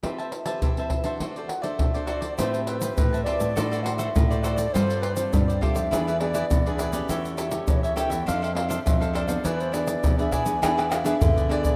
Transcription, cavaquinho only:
\new Staff \with { instrumentName = "Cavaquinho" } { \time 4/4 \key a \minor \tempo 4 = 102 <g' c'' e'' a''>16 <c'' e'' a''>16 r16 <c'' e'' a''>16 <g' c'' e'' a''>16 <c'' e'' a''>8 <c'' e'' a''>16 <fis' a' c'' d''>16 <a' c'' d''>16 r16 <a' c'' d''>8 <a' c'' d''>16 <fis' a' c'' d''>16 <a' c'' d''>16 | <g' c'' e'' a''>8 <g' c'' e'' a''>8. <c'' e'' a''>16 <g' c'' e'' a''>16 <c'' e'' a''>16 <fis' a' c'' d''>16 <fis' a' c'' d''>16 <fis' a' c'' d''>16 <fis' a' c'' d''>16 r16 <a' c'' d''>16 <fis' a' c'' d''>16 <a' c'' d''>16 | <f' g' c'' d''>8 <f' g' c'' d''>8. <g' c'' d''>16 <f' g' c'' d''>16 <g' c'' d''>16 <e' gis' b' d''>16 <e' gis' b' d''>16 <e' gis' b' d''>16 <e' gis' b' d''>16 r16 <gis' b' d''>16 <e' gis' b' d''>16 <gis' b' d''>16 | <g' a' cis'' e''>8 <g' a' cis'' e''>8. <a' cis'' e''>16 <g' a' cis'' e''>16 <a' cis'' e''>16 <d' a' c'' f''>16 <d' a' c'' f''>16 <d' a' c'' f''>16 <d' a' c'' f''>16 r16 <a' c'' f''>16 <d' a' c'' f''>16 <a' c'' f''>16 |
<e' gis' b' d''>8 <e' gis' b' d''>8. <gis' b' d''>16 <e' gis' b' d''>16 <gis' b' d''>16 <e' gis' b' d''>16 <e' gis' b' d''>16 <e' gis' b' d''>16 <e' gis' b' d''>16 r16 <gis' b' d''>16 <e' gis' b' d''>16 <gis' b' d''>16 | }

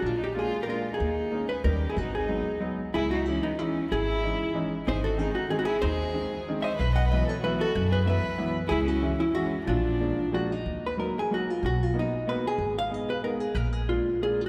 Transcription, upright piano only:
\new Staff \with { instrumentName = "Upright piano" } { \time 3/4 \key gis \minor \tempo 4 = 186 r4 <gis ais d' eis'>8 r8 <gis ais d' eis'>8 r8 | r4 <gis ais cis' dis'>8 r8 <g ais cis' dis'>8 r8 | r4 <fis gis b dis'>8 r8 <fis gis b dis'>8 r8 | \key cis \minor r4 <e gis cis' dis'>8 r8 <e gis cis' dis'>8 r8 |
r4 <e gis cis' dis'>8 r8 <e gis cis' dis'>8 r8 | r4 <dis gis bis dis'>8 r8 <dis gis bis dis'>8 r8 | r4 <dis gis bis dis'>8 r8 <dis gis bis dis'>8 r8 | r4 <e fis b e'>8 r8 <e fis b e'>8 r8 |
r4 <e fis b e'>8 r8 <e fis b e'>8 r8 | r4 <e gis cis' e'>8 r8 <e gis cis' e'>8 r8 | r4 <eis gis ais d'>8 r8 <eis gis ais d'>8 r8 | \key ees \minor r4 <ges bes ees' ges'>8 r8 <ges bes ees' ges'>8 r8 |
r4 <ais b dis' fis'>8 r8 <ais b dis' fis'>8 r8 | r4 <aes ces' ees' aes'>8 r8 <aes ces' ees' aes'>8 r8 | r4 <aes bes d' f'>8 r8 <aes bes d' f'>8 r8 | }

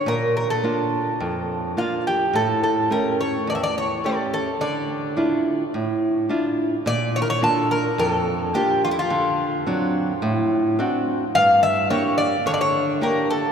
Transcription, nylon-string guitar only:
\new Staff \with { instrumentName = "Nylon-string guitar" } { \time 4/4 \key d \minor \tempo 4 = 106 bes,4 <bes d' f'>4 f,4 <bes d' f'>4 | a,4 <a cis' g'>4 e,4 <a cis' g'>4 | d4 <d' e' f'>4 a,4 <d' e' f'>4 | bes,4 <bes d' f'>4 f,4 <bes d' f'>4 |
d4 <fis c' d'>4 a,4 <c' d' fis'>4 | g,4 <bes d' g'>4 d4 <bes d' g'>4 | }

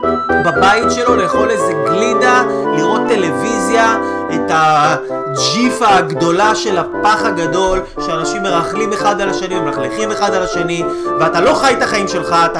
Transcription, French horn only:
\new Staff \with { instrumentName = "French horn" } { \time 3/4 \key c \major \tempo 4 = 115 b8 b8 b8 b8 c'8 c'8 | a2 a8 b8 | c'2 b8 r8 | g'4 a'4 g'4 |
f'4 e'8 d'8 e'8 g'8 | f'4 g'4 f'4 | e'4 g'8 a'8 f'4~ | f'4. r8 a'4 | }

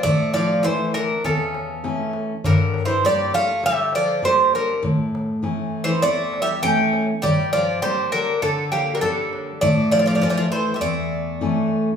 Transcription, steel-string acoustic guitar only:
\new Staff \with { instrumentName = "Steel-string acoustic guitar" } { \clef bass \time 4/4 \key a \phrygian \tempo 4 = 100 a,4 <e a cis'>4 e,4 <e a cis'>4 | g,4 <g bes d'>4 d4 <g bes d'>4 | a,4 <e a cis'>4 e,4 <e a cis'>4 | g,4 <g bes d'>4 d4 <g bes d'>4 |
a,4 <e a cis'>4 e,4 <e a cis'>4 | }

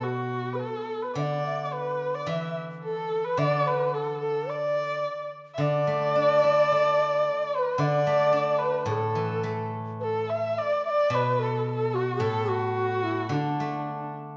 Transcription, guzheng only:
\new Staff \with { instrumentName = "Guzheng" } { \clef bass \time 2/4 \tempo 4 = 109 b,4 r4 | d2 | e2 | d2~ |
d4 r4 | d8 a8 d'8 e'8 | a'2 | d8 a8 d'4 |
a,8 e8 a4~ | a4 r4 | b,2 | a,2 |
d8 a4. | }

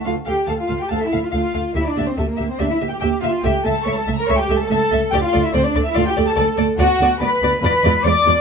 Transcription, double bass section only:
\new Staff \with { instrumentName = "Double bass section" } { \clef bass \time 4/4 \key d \minor \tempo 4 = 143 d,8 d,8 d,8 d,8 d,8 d,8 d,8 d,8 | d,8 d,8 d,8 d,8 d,8 d,8 d,8 d,8 | cis,8 cis,8 cis,8 cis,8 cis,8 cis,8 cis,8 cis,8 | d,8 d,8 d,8 d,8 d,8 d,8 d,8 d,8 |
\key b \dorian d,8 d,8 d,8 d,8 e,8 e,8 e,8 e,8 | }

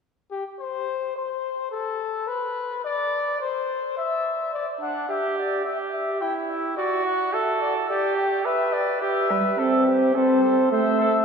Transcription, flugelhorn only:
\new Staff \with { instrumentName = "Flugelhorn" } { \time 4/4 \key g \mixolydian \tempo 4 = 107 r1 | r1 | r8 d'8 g'4 g'4 e'4 | fis'4 a'4 g'4 b'4 |
g'8 b'8 a'8 g'8 a'8 a'8 c''8 a'8 | }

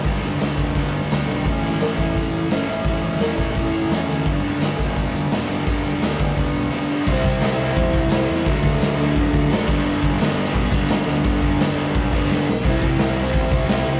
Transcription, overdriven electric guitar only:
\new Staff \with { instrumentName = "Overdriven electric guitar" } { \time 4/4 \key g \lydian \tempo 4 = 172 <g, d g b d'>8 <g b d'>8 <g, d g b d'>8 <g b d'>4. <d g b d'>8 <g b d'>8 | <a, e a cis' e'>8 <a cis' e'>8 <a, e a cis' e'>8 <a cis' e'>4. <e a cis' e'>8 <a cis' e'>8 | <a, e a cis' e'>8 <a cis' e'>8 <a, e a cis' e'>8 <a cis' e'>4. <e a cis' e'>8 <a cis' e'>8 | <g, d g b d'>8 <g b d'>8 <g, d g b d'>8 <g b d'>4. <d g b d'>8 <g b d'>8 |
<g, d g b d'>8 <g b d'>8 <g, d g b d'>8 <g b d'>4. <d g b d'>8 <g b d'>8 | <c g c' e'>4. <c g c' e'>4. <c g c' e'>4 | <d fis a d'>4. <d fis a d'>4. <d fis a d'>8 <g, d g b d'>8~ | <g, d g b d'>4 <g, d g b d'>4. <g, d g b d'>4 <g, d g b d'>8~ |
<g, d g b d'>4 <g, d g b d'>4. <g, d g b d'>4 r8 | <c g c' e'>4. <c g c' e'>4. <c g c' e'>4 | }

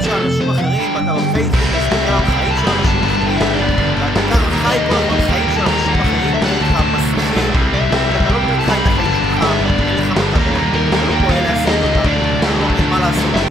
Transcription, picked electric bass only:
\new Staff \with { instrumentName = "Picked electric bass" } { \clef bass \time 4/4 \key f \lydian \tempo 4 = 160 r1 | \key c \lydian c,8 c,8 c,8 c,8 c,8 c,8 fis,,8 g,,8 | g,,8 g,,8 g,,8 g,,8 g,,8 g,,8 g,,8 ees,8 | ees,8 ees,8 ees,8 ees,8 ees,8 ees,8 ees,8 ees,8 |
d,8 d,8 d,8 d,8 d,8 d,8 d,8 b,,8 | c,8 c,8 c,8 c,8 c,8 c,8 c,8 g,,8 | g,,8 g,,8 g,,8 g,,8 g,,8 g,,8 g,,8 ees,8 | ees,8 ees,8 ees,8 ees,8 ees,8 ees,8 ees,8 cis,8 |
d,8 d,8 d,8 d,8 d,8 d,8 d,8 fis,,8 | }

